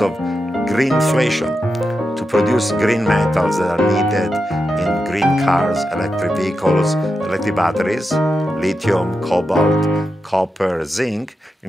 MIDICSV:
0, 0, Header, 1, 2, 480
1, 0, Start_track
1, 0, Key_signature, -4, "major"
1, 0, Tempo, 722022
1, 602, Time_signature, 2, 2, 24, 8
1, 7677, End_track
2, 0, Start_track
2, 0, Title_t, "Upright piano"
2, 0, Program_c, 0, 0
2, 0, Note_on_c, 0, 70, 66
2, 0, Note_on_c, 0, 74, 74
2, 0, Note_on_c, 0, 77, 85
2, 125, Note_on_c, 0, 41, 74
2, 328, Note_off_c, 0, 41, 0
2, 338, Note_off_c, 0, 70, 0
2, 338, Note_off_c, 0, 77, 0
2, 339, Note_off_c, 0, 74, 0
2, 360, Note_on_c, 0, 77, 86
2, 362, Note_on_c, 0, 56, 51
2, 365, Note_on_c, 0, 58, 57
2, 367, Note_on_c, 0, 62, 60
2, 494, Note_off_c, 0, 56, 0
2, 496, Note_off_c, 0, 58, 0
2, 497, Note_off_c, 0, 62, 0
2, 552, Note_off_c, 0, 77, 0
2, 600, Note_on_c, 0, 75, 113
2, 603, Note_on_c, 0, 51, 100
2, 607, Note_on_c, 0, 67, 79
2, 607, Note_on_c, 0, 70, 86
2, 716, Note_off_c, 0, 67, 0
2, 716, Note_off_c, 0, 70, 0
2, 719, Note_on_c, 0, 73, 83
2, 721, Note_off_c, 0, 75, 0
2, 806, Note_off_c, 0, 51, 0
2, 839, Note_on_c, 0, 55, 55
2, 843, Note_on_c, 0, 58, 49
2, 845, Note_on_c, 0, 63, 61
2, 911, Note_off_c, 0, 73, 0
2, 955, Note_on_c, 0, 75, 88
2, 971, Note_off_c, 0, 55, 0
2, 974, Note_off_c, 0, 58, 0
2, 975, Note_off_c, 0, 63, 0
2, 1080, Note_on_c, 0, 46, 79
2, 1184, Note_off_c, 0, 75, 0
2, 1201, Note_on_c, 0, 72, 88
2, 1283, Note_off_c, 0, 46, 0
2, 1316, Note_on_c, 0, 73, 70
2, 1317, Note_on_c, 0, 55, 54
2, 1320, Note_off_c, 0, 72, 0
2, 1320, Note_on_c, 0, 58, 54
2, 1322, Note_on_c, 0, 63, 54
2, 1449, Note_off_c, 0, 55, 0
2, 1451, Note_off_c, 0, 58, 0
2, 1453, Note_off_c, 0, 63, 0
2, 1545, Note_off_c, 0, 73, 0
2, 1553, Note_on_c, 0, 72, 108
2, 1558, Note_on_c, 0, 44, 101
2, 1561, Note_on_c, 0, 68, 79
2, 1563, Note_on_c, 0, 63, 80
2, 1671, Note_off_c, 0, 68, 0
2, 1672, Note_off_c, 0, 63, 0
2, 1675, Note_off_c, 0, 72, 0
2, 1680, Note_on_c, 0, 73, 77
2, 1761, Note_off_c, 0, 44, 0
2, 1791, Note_on_c, 0, 75, 89
2, 1797, Note_on_c, 0, 56, 54
2, 1798, Note_off_c, 0, 73, 0
2, 1799, Note_on_c, 0, 60, 55
2, 1801, Note_on_c, 0, 63, 70
2, 1928, Note_off_c, 0, 56, 0
2, 1930, Note_off_c, 0, 60, 0
2, 1932, Note_off_c, 0, 63, 0
2, 1985, Note_off_c, 0, 75, 0
2, 2034, Note_on_c, 0, 70, 110
2, 2038, Note_on_c, 0, 39, 90
2, 2043, Note_on_c, 0, 63, 80
2, 2151, Note_off_c, 0, 63, 0
2, 2155, Note_off_c, 0, 70, 0
2, 2158, Note_on_c, 0, 72, 79
2, 2241, Note_off_c, 0, 39, 0
2, 2271, Note_on_c, 0, 70, 96
2, 2276, Note_off_c, 0, 72, 0
2, 2277, Note_on_c, 0, 56, 55
2, 2278, Note_on_c, 0, 60, 51
2, 2282, Note_on_c, 0, 63, 57
2, 2408, Note_off_c, 0, 56, 0
2, 2409, Note_off_c, 0, 60, 0
2, 2411, Note_off_c, 0, 63, 0
2, 2464, Note_off_c, 0, 70, 0
2, 2514, Note_on_c, 0, 72, 111
2, 2518, Note_on_c, 0, 44, 113
2, 2522, Note_on_c, 0, 66, 93
2, 2523, Note_on_c, 0, 68, 85
2, 2630, Note_off_c, 0, 66, 0
2, 2630, Note_off_c, 0, 68, 0
2, 2632, Note_on_c, 0, 78, 103
2, 2634, Note_off_c, 0, 72, 0
2, 2720, Note_off_c, 0, 44, 0
2, 2754, Note_on_c, 0, 56, 60
2, 2758, Note_on_c, 0, 60, 66
2, 2761, Note_on_c, 0, 63, 61
2, 2824, Note_off_c, 0, 78, 0
2, 2872, Note_on_c, 0, 77, 99
2, 2885, Note_off_c, 0, 56, 0
2, 2888, Note_off_c, 0, 60, 0
2, 2890, Note_off_c, 0, 63, 0
2, 2995, Note_on_c, 0, 39, 84
2, 3100, Note_off_c, 0, 77, 0
2, 3115, Note_on_c, 0, 75, 99
2, 3197, Note_off_c, 0, 39, 0
2, 3230, Note_on_c, 0, 77, 104
2, 3234, Note_off_c, 0, 75, 0
2, 3236, Note_on_c, 0, 56, 54
2, 3236, Note_on_c, 0, 60, 55
2, 3238, Note_on_c, 0, 63, 63
2, 3367, Note_off_c, 0, 56, 0
2, 3367, Note_off_c, 0, 60, 0
2, 3369, Note_off_c, 0, 63, 0
2, 3423, Note_off_c, 0, 77, 0
2, 3469, Note_on_c, 0, 79, 127
2, 3473, Note_on_c, 0, 49, 104
2, 3591, Note_off_c, 0, 79, 0
2, 3595, Note_on_c, 0, 77, 95
2, 3676, Note_off_c, 0, 49, 0
2, 3711, Note_on_c, 0, 75, 99
2, 3713, Note_off_c, 0, 77, 0
2, 3714, Note_on_c, 0, 56, 55
2, 3716, Note_on_c, 0, 61, 55
2, 3829, Note_on_c, 0, 77, 95
2, 3831, Note_off_c, 0, 75, 0
2, 3845, Note_off_c, 0, 56, 0
2, 3847, Note_off_c, 0, 61, 0
2, 3953, Note_on_c, 0, 44, 82
2, 4022, Note_off_c, 0, 77, 0
2, 4071, Note_on_c, 0, 75, 93
2, 4157, Note_off_c, 0, 44, 0
2, 4186, Note_on_c, 0, 73, 91
2, 4190, Note_on_c, 0, 56, 48
2, 4192, Note_off_c, 0, 75, 0
2, 4192, Note_on_c, 0, 61, 63
2, 4323, Note_off_c, 0, 56, 0
2, 4325, Note_off_c, 0, 61, 0
2, 4418, Note_off_c, 0, 73, 0
2, 4426, Note_on_c, 0, 72, 105
2, 4430, Note_on_c, 0, 51, 101
2, 4435, Note_on_c, 0, 63, 78
2, 4436, Note_on_c, 0, 68, 85
2, 4546, Note_off_c, 0, 63, 0
2, 4546, Note_on_c, 0, 75, 77
2, 4547, Note_off_c, 0, 68, 0
2, 4550, Note_off_c, 0, 72, 0
2, 4636, Note_off_c, 0, 51, 0
2, 4672, Note_on_c, 0, 56, 52
2, 4675, Note_on_c, 0, 60, 57
2, 4778, Note_off_c, 0, 75, 0
2, 4789, Note_on_c, 0, 73, 84
2, 4805, Note_off_c, 0, 56, 0
2, 4807, Note_off_c, 0, 60, 0
2, 4912, Note_on_c, 0, 44, 73
2, 5080, Note_off_c, 0, 73, 0
2, 5117, Note_off_c, 0, 44, 0
2, 5149, Note_on_c, 0, 72, 86
2, 5153, Note_on_c, 0, 56, 53
2, 5155, Note_on_c, 0, 60, 55
2, 5286, Note_off_c, 0, 56, 0
2, 5287, Note_off_c, 0, 60, 0
2, 5380, Note_off_c, 0, 72, 0
2, 5389, Note_on_c, 0, 75, 94
2, 5394, Note_on_c, 0, 51, 93
2, 5397, Note_on_c, 0, 67, 68
2, 5397, Note_on_c, 0, 70, 76
2, 5585, Note_off_c, 0, 75, 0
2, 5599, Note_off_c, 0, 51, 0
2, 5621, Note_off_c, 0, 67, 0
2, 5621, Note_off_c, 0, 70, 0
2, 5632, Note_on_c, 0, 73, 75
2, 5636, Note_on_c, 0, 55, 47
2, 5637, Note_on_c, 0, 58, 50
2, 5641, Note_on_c, 0, 61, 48
2, 5769, Note_off_c, 0, 55, 0
2, 5770, Note_off_c, 0, 58, 0
2, 5772, Note_off_c, 0, 61, 0
2, 5827, Note_off_c, 0, 73, 0
2, 5874, Note_on_c, 0, 70, 71
2, 5877, Note_on_c, 0, 46, 69
2, 5882, Note_on_c, 0, 63, 52
2, 5883, Note_on_c, 0, 67, 53
2, 6084, Note_off_c, 0, 46, 0
2, 6119, Note_on_c, 0, 55, 42
2, 6121, Note_on_c, 0, 58, 40
2, 6125, Note_on_c, 0, 61, 44
2, 6253, Note_off_c, 0, 55, 0
2, 6254, Note_off_c, 0, 58, 0
2, 6257, Note_off_c, 0, 61, 0
2, 6336, Note_off_c, 0, 70, 0
2, 6338, Note_off_c, 0, 63, 0
2, 6339, Note_off_c, 0, 67, 0
2, 6350, Note_on_c, 0, 44, 107
2, 6353, Note_on_c, 0, 51, 91
2, 6355, Note_on_c, 0, 60, 87
2, 6357, Note_on_c, 0, 63, 88
2, 6358, Note_on_c, 0, 72, 64
2, 6359, Note_on_c, 0, 68, 90
2, 6624, Note_off_c, 0, 44, 0
2, 6626, Note_off_c, 0, 51, 0
2, 6627, Note_off_c, 0, 60, 0
2, 6628, Note_off_c, 0, 63, 0
2, 6629, Note_off_c, 0, 68, 0
2, 6629, Note_off_c, 0, 72, 0
2, 7677, End_track
0, 0, End_of_file